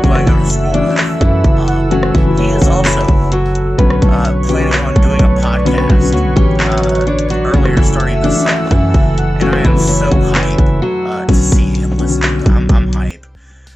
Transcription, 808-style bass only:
X:1
M:4/4
L:1/16
Q:1/4=128
K:Bm
V:1 name="808-style bass" clef=bass
F,,,2 F,,,4- F,,, z3 F,,2 F,,,4- | F,,,2 F,,,4 F,,,4 F,,,6 | B,,,2 B,,,8 B,,,2 B,,,4- | B,,,2 B,,,2 D,, B,,, A,,,8- A,,,2 |
F,,,2 F,,,4- F,,, z3 F,,2 F,,,4- | F,,,2 F,,,4 F,,,4 F,,,2 z4 | B,,,2 B,,,8 B,,,2 B,,,4 |]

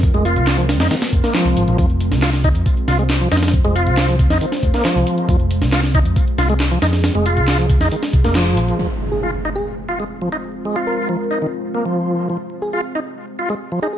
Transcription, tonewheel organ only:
X:1
M:4/4
L:1/16
Q:1/4=137
K:Fm
V:1 name="Tonewheel organ"
z A, F3 F, z E E, z2 B, F,4 | F, z3 F z E z3 F A, z F, E z | z A, F3 F, z E E, z2 B, F,4 | F, z3 F z E z3 F A, z F, E z |
z A, F3 F, z E E, z2 B, F,4 | F, z3 F z E z3 F A, z F, E z | z A, F3 F, z E E, z2 B, F,4 | F, z3 F z E z3 F A, z F, E z |]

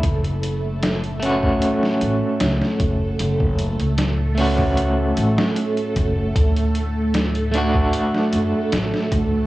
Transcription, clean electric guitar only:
X:1
M:4/4
L:1/8
Q:1/4=76
K:F#m
V:1 name="Clean electric guitar"
z3 [A,CF]4- [A,CF]- | [A,CF]3 [A,CF]4- [A,CF] | z3 [A,DF]4- [A,DF] |]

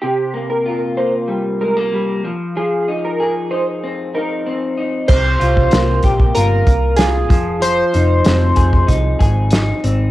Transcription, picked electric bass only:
X:1
M:4/4
L:1/8
Q:1/4=95
K:Fm
V:1 name="Picked electric bass" clef=bass
z8 | z8 | C,, C,, C,, B,,, G,,, C,,2 F,,,- | F,,, F,,, F,,, F,,, C,, A,,,2 A,,, |]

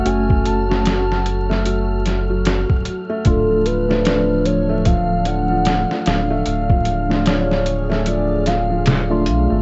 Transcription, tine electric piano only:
X:1
M:4/4
L:1/16
Q:"Swing 16ths" 1/4=75
K:Dlyd
V:1 name="Tine electric piano"
[A,CF]3 [A,CF] z12 | [A,D=F]3 [=F,A,D]12- [F,A,D] | z3 [A,D=F] z8 z [A,DF]3 |]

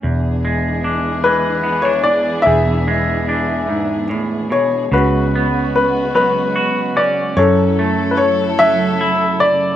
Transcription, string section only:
X:1
M:6/8
L:1/8
Q:3/8=49
K:C#phr
V:1 name="String section"
[E,B,DG]6- | [E,B,DG]6 | [C,G,B,F]6 | [C,F,EA]6 |]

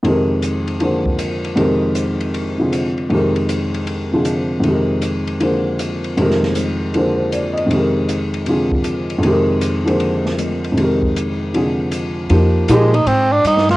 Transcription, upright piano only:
X:1
M:4/4
L:1/16
Q:"Swing" 1/4=157
K:Fdor
V:1 name="Upright piano"
z16 | z16 | z16 | z16 |
z8 z2 c2 d2 e2- | e z12 z3 | z16 | z16 |
z16 |]
V:2 name="Upright piano" clef=bass
[F,,C,E,A,GB]8 [D,F,B,Ac]8 | [F,,C,E,A,GB]8- [F,,C,E,A,GB]2 [C,D,F,FA]6 | [F,,C,E,A,GB]8- [F,,C,E,A,GB]2 [C,D,F,FA]6 | [F,,C,E,A,GB]8 [D,F,B,Ac]8 |
[F,,C,E,A,GB]8 [D,F,B,Ac]8 | [F,,C,E,A,GB]8 [C,D,F,FA]8 | [F,,C,E,A,GB]6 [D,F,B,Ac]8- [D,F,B,Ac]2 | [F,,C,E,A,GB]8 [C,D,F,FA]8 |
[F,B,EG]4 [F,B,EG]2 z8 z2 |]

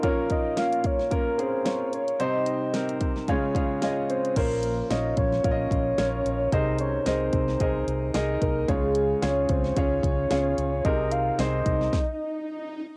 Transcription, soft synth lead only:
X:1
M:4/4
L:1/8
Q:"Swing 16ths" 1/4=111
K:Bbdor
V:1 name="Soft synth lead"
d e f d B c2 d | e3 z4 c | B2 e d d4 | e d c4 z B |
A2 d c d4 | e f e4 z2 |]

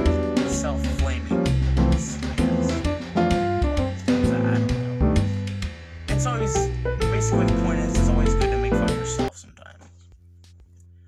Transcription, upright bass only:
X:1
M:4/4
L:1/8
Q:"Swing" 1/4=129
K:Ephr
V:1 name="Upright bass" clef=bass
E,,2 D,,2 _E,,2 C,,2 | D,,2 E,,2 F,,2 G,, z | ^F,,2 A,,2 B,,2 G,,2 | E,,2 C,,2 B,,,2 A,,,2 |
G,,,2 F,,,2 A,,,2 B,,,2 |]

